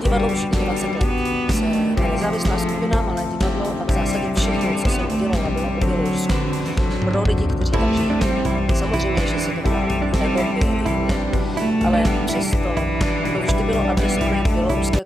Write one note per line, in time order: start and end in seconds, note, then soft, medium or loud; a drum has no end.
0.04 1.93 G1 medium
0.04 1.93 G2 medium
0.04 0.48 B3 medium
0.04 0.48 D4 medium
0.04 0.48 F#4 medium
0.04 0.48 G4 medium
0.04 kick loud
0.04 closed hi-hat medium
0.08 0.52 G3 medium
0.29 closed hi-hat medium
0.52 1.05 G3 medium
0.52 0.58 A#3 medium
0.52 0.96 D4 medium
0.52 0.96 F#4 medium
0.52 0.96 A4 medium
0.52 kick medium
0.52 snare loud
0.52 clap medium
0.52 closed hi-hat medium
0.57 0.98 B3 medium
0.76 closed hi-hat medium
1.00 1.44 B3 medium
1.00 1.52 B3 medium
1.00 1.44 D4 medium
1.00 1.44 F#4 medium
1.00 1.44 G4 medium
1.00 kick loud
1.00 closed hi-hat medium
1.25 closed hi-hat medium
1.48 1.98 A3 medium
1.48 1.92 B3 medium
1.48 1.92 D4 medium
1.48 1.92 F#4 medium
1.48 1.92 G4 medium
1.48 kick medium
1.48 snare loud
1.48 clap medium
1.48 closed hi-hat medium
1.73 closed hi-hat soft
1.96 3.85 F1 medium
1.96 3.85 F2 medium
1.96 2.23 G3 medium
1.96 2.40 A3 medium
1.96 2.40 C4 medium
1.96 2.40 F4 medium
1.96 2.40 G4 loud
1.96 kick medium
1.96 closed hi-hat medium
2.21 3.17 F3 medium
2.21 closed hi-hat soft
2.33 closed hi-hat soft
2.44 2.88 A3 medium
2.44 2.88 C4 medium
2.44 2.88 F4 medium
2.44 2.51 G#4 medium
2.44 kick medium
2.44 snare loud
2.44 clap medium
2.44 closed hi-hat medium
2.51 2.91 A4 medium
2.69 closed hi-hat medium
2.91 3.35 A3 medium
2.91 3.36 C4 medium
2.91 3.36 F4 medium
2.91 3.36 A4 loud
2.91 kick loud
2.91 closed hi-hat medium
3.17 closed hi-hat medium
3.40 3.84 A3 medium
3.40 3.84 C4 medium
3.40 3.84 F4 medium
3.40 3.84 G4 medium
3.40 kick medium
3.40 snare loud
3.40 clap medium
3.40 closed hi-hat medium
3.65 closed hi-hat medium
3.88 5.77 C2 medium
3.88 5.77 C3 medium
3.88 4.34 G3 medium
3.88 4.32 C4 medium
3.88 4.32 D4 medium
3.88 4.32 E4 medium
3.88 4.32 G4 medium
3.88 kick medium
3.88 closed hi-hat medium
4.13 closed hi-hat medium
4.36 4.88 G3 loud
4.36 4.80 C4 medium
4.36 4.80 D4 medium
4.36 4.80 E4 medium
4.36 4.43 G4 medium
4.36 kick medium
4.36 snare medium
4.36 clap medium
4.36 closed hi-hat medium
4.43 4.83 A4 medium
4.61 closed hi-hat medium
4.84 5.09 B3 medium
4.84 5.27 C4 medium
4.84 5.28 D4 medium
4.84 5.28 E4 medium
4.84 5.28 G4 medium
4.84 kick loud
4.84 closed hi-hat medium
4.98 snare soft
5.09 5.37 A3 medium
5.09 closed hi-hat medium
5.33 5.84 G3 medium
5.33 5.76 C4 medium
5.33 5.76 D4 medium
5.33 5.76 E4 soft
5.33 5.76 G4 medium
5.33 kick medium
5.33 snare loud
5.33 clap medium
5.33 closed hi-hat medium
5.46 floor tom medium
5.57 closed hi-hat medium
5.81 7.70 D2 medium
5.81 7.70 D3 medium
5.81 6.33 F#3 loud
5.81 6.24 C4 medium
5.81 6.24 D4 medium
5.81 6.25 F#4 medium
5.81 6.25 A4 medium
5.81 kick medium
5.81 closed hi-hat medium
6.06 closed hi-hat medium
6.17 closed hi-hat soft
6.29 6.68 D3 medium
6.29 6.72 C4 medium
6.29 6.72 D4 medium
6.29 6.73 F#4 medium
6.29 6.73 B4 medium
6.29 kick medium
6.29 snare medium
6.29 clap medium
6.29 closed hi-hat medium
6.53 closed hi-hat medium
6.66 6.78 E3 medium
6.66 closed hi-hat soft
6.77 7.46 F#3 medium
6.77 7.20 C4 medium
6.77 7.20 D4 medium
6.77 7.20 F#4 medium
6.77 7.21 A4 medium
6.77 kick loud
6.77 snare medium
6.89 snare soft
7.02 high tom medium
7.14 high tom medium
7.25 7.68 C4 medium
7.25 7.68 D4 medium
7.25 7.68 F#4 medium
7.25 7.69 A4 medium
7.25 kick medium
7.25 mid tom medium
7.38 mid tom medium
7.50 floor tom medium
7.62 floor tom medium
7.73 9.61 C2 medium
7.73 9.61 C3 medium
7.73 8.24 A3 medium
7.73 8.16 C4 medium
7.73 8.16 E4 medium
7.73 7.85 E4 loud
7.73 8.16 G4 medium
7.73 8.17 A4 medium
7.73 kick loud
7.73 crash medium
7.97 closed hi-hat medium
7.97 floor tom medium
8.10 8.21 D4 medium
8.20 8.46 G3 medium
8.20 8.64 C4 medium
8.20 8.44 C4 medium
8.20 8.64 E4 medium
8.20 8.64 G4 medium
8.20 8.64 C5 medium
8.20 kick medium
8.20 snare loud
8.20 clap medium
8.20 closed hi-hat medium
8.45 8.72 G3 medium
8.45 8.57 E4 medium
8.45 closed hi-hat medium
8.45 floor tom medium
8.68 9.65 E3 medium
8.68 9.12 C4 medium
8.68 9.12 E4 medium
8.68 9.12 G4 medium
8.68 9.12 C5 medium
8.68 kick loud
8.68 closed hi-hat medium
8.82 snare soft
8.93 9.16 E4 medium
8.93 closed hi-hat medium
8.93 floor tom medium
9.16 9.60 C4 medium
9.16 9.51 D4 medium
9.16 9.60 E4 medium
9.16 9.60 G4 medium
9.16 9.60 B4 medium
9.16 kick loud
9.16 snare loud
9.16 clap medium
9.16 closed hi-hat medium
9.42 closed hi-hat medium
9.64 11.29 C2 medium
9.64 11.29 C3 medium
9.64 10.10 G3 medium
9.64 10.07 C4 medium
9.64 10.08 E4 medium
9.64 9.77 E4 medium
9.64 10.08 G4 medium
9.64 10.08 A4 medium
9.64 kick medium
9.64 closed hi-hat medium
9.90 closed hi-hat medium
9.90 floor tom medium
10.02 10.13 D4 medium
10.12 10.64 G3 loud
10.12 10.56 C4 medium
10.12 10.36 C4 medium
10.12 10.56 E4 medium
10.12 10.56 G4 medium
10.12 10.56 A4 medium
10.12 kick loud
10.12 snare loud
10.12 clap medium
10.12 closed hi-hat medium
10.37 10.49 E4 medium
10.37 closed hi-hat medium
10.60 10.88 A3 medium
10.60 11.04 C4 medium
10.60 11.04 E4 medium
10.60 11.04 G4 medium
10.60 11.04 A4 medium
10.60 kick loud
10.60 closed hi-hat medium
10.86 11.34 G3 medium
10.86 11.08 E4 medium
10.86 closed hi-hat medium
10.86 floor tom medium
11.08 11.33 C4 medium
11.08 11.43 D4 medium
11.08 11.31 E4 medium
11.08 11.31 G4 medium
11.08 11.32 B4 medium
11.08 kick medium
11.08 snare loud
11.08 clap medium
11.08 closed hi-hat medium
11.32 13.21 B1 medium
11.32 13.21 B2 medium
11.32 11.97 D4 medium
11.32 11.97 E4 medium
11.32 11.98 G4 medium
11.32 11.98 B4 medium
11.32 kick medium
11.32 closed hi-hat medium
11.57 12.07 A3 loud
11.57 11.69 E4 loud
11.57 closed hi-hat medium
11.81 closed hi-hat medium
11.81 floor tom medium
11.93 12.05 D4 medium
12.04 12.29 G3 loud
12.04 12.28 B3 medium
12.04 12.48 D4 medium
12.04 12.48 E4 medium
12.04 12.48 G4 medium
12.04 12.48 A4 medium
12.04 kick loud
12.04 snare loud
12.04 clap medium
12.04 closed hi-hat loud
12.29 12.56 G3 medium
12.29 12.41 E4 medium
12.29 closed hi-hat medium
12.52 13.51 E3 medium
12.52 12.96 D4 medium
12.52 12.96 E4 medium
12.52 12.96 G4 medium
12.52 12.96 B4 medium
12.52 kick loud
12.52 closed hi-hat medium
12.77 13.00 E4 medium
12.77 closed hi-hat medium
12.77 floor tom medium
13.00 13.44 D4 medium
13.00 13.35 D4 medium
13.00 13.44 E4 medium
13.00 13.44 G4 medium
13.00 13.44 B4 medium
13.00 kick loud
13.00 snare loud
13.00 clap medium
13.00 closed hi-hat medium
13.24 14.99 B1 medium
13.24 14.99 B2 medium
13.24 closed hi-hat medium
13.47 13.98 G3 medium
13.47 13.91 D4 medium
13.47 13.92 E4 medium
13.47 13.60 E4 medium
13.47 13.92 G4 medium
13.47 13.92 B4 medium
13.47 kick loud
13.47 closed hi-hat medium
13.73 closed hi-hat medium
13.73 floor tom medium
13.85 13.97 D4 medium
13.95 14.49 G3 loud
13.95 14.20 B3 medium
13.95 14.40 D4 medium
13.95 14.40 E4 medium
13.95 14.40 G4 medium
13.95 14.40 B4 medium
13.95 kick loud
13.95 snare loud
13.95 clap medium
13.95 closed hi-hat medium
14.21 14.33 E4 medium
14.21 closed hi-hat medium
14.21 floor tom medium
14.44 14.71 A3 medium
14.44 14.88 D4 medium
14.44 14.88 E4 medium
14.44 14.88 G4 medium
14.44 14.88 A4 medium
14.44 kick loud
14.44 closed hi-hat medium
14.70 14.99 G3 medium
14.70 14.93 E4 medium
14.70 closed hi-hat medium
14.70 floor tom medium
14.92 14.99 D4 medium
14.92 14.99 E4 medium
14.92 14.99 G4 medium
14.92 14.99 B4 medium
14.92 kick loud
14.92 snare loud
14.92 clap medium
14.92 closed hi-hat medium